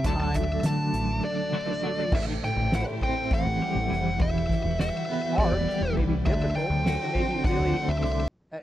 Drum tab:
CC |-------|x------|-------|-------|
RD |-------|-xxxxxx|xxxxxxx|xxxxxxx|
HH |xxxx---|-------|-------|-------|
SD |--o----|-oo-o-o|-oo-oo-|-oo-o-o|
BD |oo-----|o--oo--|oo--o-o|o--oo--|